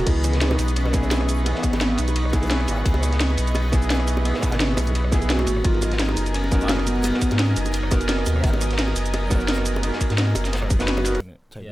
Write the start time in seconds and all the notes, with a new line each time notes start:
0.05 C#2 E3 B3 E4 G#4 B4 D#5 C#6, kick, closed hi-hat, crash, ride
0.16 ride
0.24 cross-stick, closed hi-hat, ride, high bongo, shaker
0.33 snare, closed hi-hat
0.41 D#4, snare, closed hi-hat, ride
0.51 high bongo
0.58 B1, open hi-hat, ride, shaker
0.68 closed hi-hat, shaker
0.76 C#4, cross-stick, closed hi-hat, ride
0.86 high bongo
0.93 B3 D#4 E4 G#4, kick, snare, closed hi-hat, ride, shaker
1.03 shaker
1.11 snare, closed hi-hat, ride, high bongo
1.21 cross-stick, ride
1.28 open hi-hat, ride, shaker
1.44 E3 B3 D#4 G#4, closed hi-hat, ride, high bongo
1.55 snare
1.63 kick, cross-stick, closed hi-hat, ride, shaker
1.73 G#1, snare, closed hi-hat, high bongo
1.81 B3, snare, closed hi-hat, ride
1.98 B1 D#4, open hi-hat, ride, shaker
2.08 closed hi-hat, high bongo, shaker
2.16 closed hi-hat, ride
2.25 cross-stick
2.33 B3 D#4 E4 G#4, kick, snare, closed hi-hat, ride, high bongo, shaker
2.43 closed hi-hat, shaker
2.50 snare, closed hi-hat, ride
2.60 cross-stick, ride
2.68 G#1, open hi-hat, ride, high bongo, shaker
2.78 cross-stick
2.84 C#2 B3 D#4 E4 G#4, kick, closed hi-hat, ride
2.94 ride, high bongo
3.03 cross-stick, closed hi-hat, ride, shaker
3.12 snare, closed hi-hat
3.20 snare, closed hi-hat, ride
3.30 high bongo
3.37 B1, open hi-hat, ride, shaker
3.47 closed hi-hat, shaker
3.55 cross-stick, closed hi-hat, ride, high bongo
3.72 B3 D#4 E4 G#4, kick, snare, closed hi-hat, ride, shaker
3.82 shaker
3.90 snare, closed hi-hat, ride, high bongo
4.00 cross-stick, ride
4.07 open hi-hat, ride, shaker
4.17 high bongo
4.23 B3 D#4 E4 G#4, closed hi-hat, ride
4.34 snare
4.43 kick, cross-stick, closed hi-hat, ride, shaker
4.52 G#1, snare, closed hi-hat, high bongo
4.60 snare, closed hi-hat, ride
4.77 B1, open hi-hat, ride, high bongo, shaker
4.87 closed hi-hat, shaker
4.95 closed hi-hat, ride
5.05 cross-stick
5.12 B3 D#4 E4 G#4, kick, snare, closed hi-hat, ride, high bongo, shaker
5.22 closed hi-hat, shaker
5.30 F#4, snare, closed hi-hat, ride
5.39 cross-stick, ride, high bongo
5.47 G#1 A#4 D#5 G#5, open hi-hat, ride, shaker
5.57 cross-stick
5.63 G#1 F#3 B3 D#4 F4 A#4, kick, closed hi-hat, ride
5.74 ride
5.82 cross-stick, closed hi-hat, ride, high bongo, shaker
5.92 snare, closed hi-hat
5.99 D#4, snare, closed hi-hat, ride
6.09 high bongo
6.17 F#1, open hi-hat, ride, shaker
6.26 closed hi-hat, shaker
6.34 C#4, cross-stick, closed hi-hat, ride
6.44 high bongo
6.51 B3 D#4 F#4 A#4, kick, snare, closed hi-hat, ride, shaker
6.61 shaker
6.69 snare, closed hi-hat, ride, high bongo
6.79 cross-stick, ride
6.87 B3, open hi-hat, ride, shaker
7.03 B3 D#4 F#4 A#4, closed hi-hat, ride, high bongo
7.14 snare
7.22 kick, cross-stick, closed hi-hat, ride, shaker
7.31 G#2, snare, closed hi-hat, high bongo
7.39 C#4, snare, closed hi-hat, ride
7.56 F#1 D#4, open hi-hat, ride, shaker
7.66 closed hi-hat, high bongo, shaker
7.74 closed hi-hat, ride
7.83 cross-stick
7.91 B3 D#4 F#4 A#4, kick, snare, closed hi-hat, ride, high bongo, shaker
8.01 closed hi-hat, shaker
8.09 snare, closed hi-hat, ride
8.18 cross-stick, ride
8.26 D#2, open hi-hat, ride, high bongo, shaker
8.36 cross-stick
8.42 G#1 B3 D#4 F#4 A#4, kick, closed hi-hat, ride
8.53 ride, high bongo
8.61 cross-stick, closed hi-hat, ride, shaker
8.71 snare, closed hi-hat
8.78 snare, closed hi-hat, ride
8.88 high bongo
8.96 F#1, open hi-hat, ride, shaker
9.06 closed hi-hat, shaker
9.14 cross-stick, closed hi-hat, ride, high bongo
9.30 B3 D#4 F#4 A#4, kick, snare, closed hi-hat, ride, shaker
9.40 shaker
9.48 snare, closed hi-hat, ride, high bongo
9.58 cross-stick, ride
9.65 open hi-hat, ride, shaker
9.76 high bongo
9.82 B3 D#4 F#4 A#4, closed hi-hat, ride
9.93 snare
10.01 kick, cross-stick, closed hi-hat, ride, shaker
10.10 G#2, snare, closed hi-hat, high bongo
10.18 snare, closed hi-hat, ride
10.35 F#1, open hi-hat, ride, high bongo, shaker
10.45 snare, closed hi-hat, shaker
10.53 snare, closed hi-hat, ride
10.62 cross-stick
10.70 kick, closed hi-hat, ride, high bongo, shaker
10.79 B3 D#4 F#4 B4, snare, closed hi-hat, ride, shaker
10.88 F#4, snare, closed hi-hat
10.97 cross-stick, ride, high bongo
11.04 B3 D#4 F#4 A#4, snare, open hi-hat, ride, shaker
11.15 D#1, cross-stick, closed hi-hat